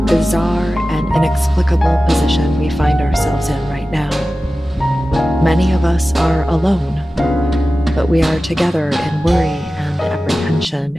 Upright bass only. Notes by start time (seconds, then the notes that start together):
Already playing: G#1
1.09 C#2
2.79 C2
3.12 G#1
4.43 C#2
4.77 C2
5.12 C#2
7.16 C#2
8.21 G2
9.27 F#2